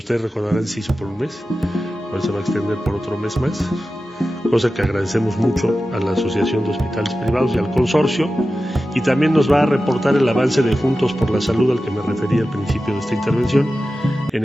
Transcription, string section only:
0.75 5.25 G#4 medium
1.20 5.73 D#5 medium
4.45 9.02 F#3 medium
4.52 9.96 C#5 medium
5.12 9.37 G#5 medium
8.38 13.90 E3 medium
8.55 13.54 B4 medium
8.71 13.09 F#5 medium
12.61 14.29 E5 medium
12.61 14.29 B5 medium

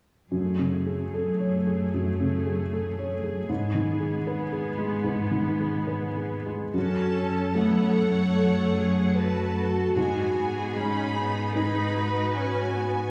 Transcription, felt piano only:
0.31 1.89 F#2 soft
0.59 1.02 C#3 soft
0.86 1.30 G#4 soft
1.14 1.57 A4 soft
1.40 1.83 C#5 soft
1.67 2.09 G#4 soft
1.94 3.45 F#2 soft
2.20 2.62 C#3 soft
2.46 2.88 G#4 soft
2.73 3.14 A4 soft
2.99 3.39 C#5 soft
3.24 3.49 G#4 soft
3.49 5.02 G#2 soft
3.74 4.16 D#3 soft
4.00 4.42 G#4 soft
4.27 4.69 B4 soft
4.53 4.95 G#4 soft
4.78 5.21 G#3 soft
5.04 6.70 G#2 soft
5.31 5.77 D#3 soft
5.60 6.06 G#4 soft
5.87 6.34 B4 soft
6.17 6.63 G#4 soft
6.46 6.74 G#3 soft
6.74 9.93 F#2 soft
7.55 8.85 A3 soft
8.36 9.92 A4 soft
8.36 9.93 C#5 soft
9.96 13.07 G#2 soft
10.76 12.03 G#3 soft
11.55 13.08 D#4 soft
11.55 13.08 B4 soft

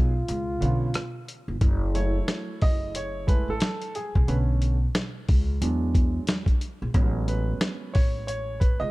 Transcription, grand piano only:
0.00 0.10 F#3 medium
0.00 0.11 B3 medium
0.00 0.11 D#4 medium
0.00 0.12 G#4 medium
0.60 0.86 D3 medium
0.60 0.87 B3 medium
0.60 0.87 C#4 medium
0.60 0.88 F4 medium
1.94 4.24 F#3 medium
1.94 3.26 A3 soft
1.94 3.26 E4 medium
1.94 2.64 C#5 medium
2.62 2.96 D#5 loud
2.96 3.30 C#5 medium
3.27 3.57 G#3 medium
3.27 3.58 A3 soft
3.27 3.58 E4 medium
3.27 3.49 B4 loud
3.50 3.92 A4 medium
3.96 4.30 G#4 medium
4.27 4.75 D3 medium
4.27 4.75 A3 soft
4.27 4.75 C#4 medium
4.27 4.36 B4 medium
5.61 6.57 F#3 soft
5.61 6.58 G#3 soft
5.61 6.58 D4 medium
6.94 8.90 F#3 medium
6.94 8.90 G#3 medium
6.94 8.90 B3 soft
6.94 8.90 C#4 medium
7.28 7.97 B4 medium
7.94 8.26 C#5 medium
8.27 8.59 C#5 medium
8.60 8.79 B4 medium
8.80 8.90 D#5 loud

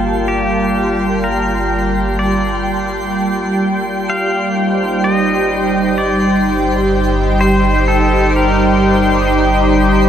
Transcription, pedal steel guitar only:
0.00 0.28 A4 medium
0.28 1.19 G4 medium
1.24 2.19 A#4 medium
2.19 3.57 D5 medium
4.10 5.04 F5 medium
5.04 5.98 D#5 medium
5.98 6.89 D5 medium
7.41 7.90 C5 medium
7.88 8.37 A4 medium
8.36 9.28 A#4 medium

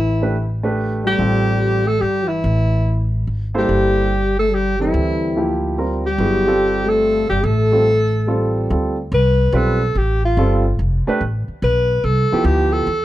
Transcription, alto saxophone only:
0.00 0.61 E4 medium
1.07 1.89 G4 medium
1.87 2.03 A4 medium
2.01 2.30 G4 medium
2.28 3.12 E4 medium
3.58 4.36 G4 medium
4.39 4.56 A4 medium
4.54 4.81 G4 medium
4.81 5.60 E4 medium
6.06 6.90 G4 medium
6.89 7.29 A4 loud
7.29 7.46 G4 medium
7.44 8.56 A4 medium
9.14 9.58 B4 loud
9.56 10.00 A4 medium
9.98 10.24 G4 medium
10.25 10.76 F4 medium
11.64 12.06 B4 loud
12.05 12.47 A4 medium
12.45 12.74 G4 medium
12.73 13.04 A4 medium

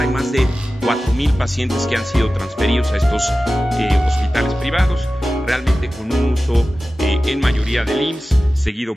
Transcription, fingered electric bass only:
0.00 0.17 A#1 medium
0.38 0.79 G#1 medium
1.26 2.10 F#1 medium
2.15 2.38 F#1 medium
2.59 2.99 C#2 medium
3.28 3.45 B1 medium
3.47 3.87 A#1 medium
3.91 4.32 C#2 medium
4.35 4.76 A#1 medium
4.79 5.63 B1 loud
5.67 5.90 D#2 loud
6.12 6.52 C#2 medium
6.55 6.96 D#2 medium
7.00 7.23 C#2 medium
7.43 7.84 B1 medium
8.31 8.69 C#2 loud

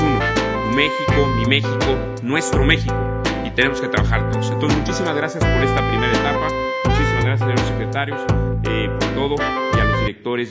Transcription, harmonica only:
0.00 0.19 G4 medium
0.20 0.28 D4 medium
0.20 0.28 F4 medium
0.20 0.57 A4 medium
0.56 1.07 C5 medium
1.10 1.18 G4 medium
1.10 1.16 A4 medium
1.10 1.44 C5 medium
5.43 5.64 E4 medium
5.63 6.00 G4 medium
5.98 6.37 A4 medium
6.36 6.86 C5 medium
6.89 7.22 A4 medium
9.40 9.46 D4 medium
9.40 9.47 E4 medium
9.40 9.60 G4 medium
9.59 9.76 C5 medium
9.75 9.96 D5 medium
9.94 10.08 C5 medium

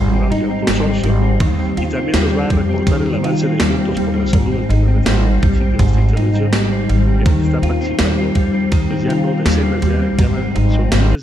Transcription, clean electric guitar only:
0.00 1.48 G#2 medium
0.00 0.51 D#3 medium
0.00 0.67 G3 medium
0.00 0.13 C4 medium
0.00 0.31 D#4 medium
0.13 0.49 C4 medium
0.31 1.77 D#4 medium
0.50 0.86 C4 medium
0.68 1.03 G3 medium
0.86 1.21 C4 medium
1.03 1.81 G3 medium
1.22 1.59 C4 medium
1.41 2.86 D#3 medium
1.59 1.95 C4 medium
1.78 3.23 F4 medium
1.96 2.32 C4 medium
2.13 2.50 G3 medium
2.32 2.69 C4 medium
2.50 3.59 G3 medium
2.69 3.05 C4 medium
2.87 6.37 D#3 medium
3.05 3.41 C4 medium
3.24 4.41 F4 medium
3.42 3.78 C4 medium
3.60 3.96 G3 medium
3.78 4.14 C4 medium
3.97 5.05 G3 medium
4.15 4.51 C4 medium
4.33 5.78 G#2 medium
4.52 4.87 C4 medium
4.70 6.16 D#4 medium
4.88 5.24 C4 medium
5.06 5.41 G3 medium
5.24 5.60 C4 medium
5.42 6.52 G3 medium
5.60 5.97 C4 medium
5.79 7.33 G#2 medium
5.97 6.34 C4 medium
6.16 7.62 D#4 medium
6.34 6.71 C4 medium
6.53 6.89 G3 medium
6.71 7.08 C4 medium
6.90 7.66 G3 medium
7.08 7.45 C4 medium
7.26 8.71 D#3 medium
7.45 7.81 C4 medium
7.63 9.07 F4 medium
7.81 8.17 C4 medium
7.99 8.35 G3 medium
8.17 8.53 C4 medium
8.36 9.44 G3 medium
8.54 8.90 C4 medium
8.72 11.15 D#3 medium
8.90 9.26 C4 medium
9.09 10.26 F4 medium
9.27 9.63 C4 medium
9.45 9.81 G3 medium
9.63 10.00 C4 medium
9.82 10.92 G3 medium
10.00 10.36 C4 medium
10.19 11.15 G#2 medium
10.37 10.73 C4 medium
10.55 11.15 D#4 medium
10.74 11.10 C4 medium
10.92 11.15 G3 medium
11.10 11.15 C4 medium

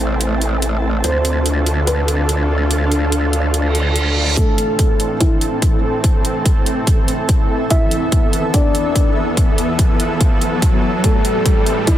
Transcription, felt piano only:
1.04 1.79 C5 loud
1.87 2.42 B4 medium
4.37 5.13 A3 medium
4.37 5.13 A4 medium
5.21 5.75 E3 medium
5.21 5.75 E4 medium
7.71 8.46 E4 medium
7.71 8.46 E5 loud
8.54 9.08 D4 medium
8.54 9.08 D5 medium
11.04 11.79 A3 medium
11.04 11.79 A4 loud
11.87 11.97 E3 medium
11.87 11.97 E4 medium

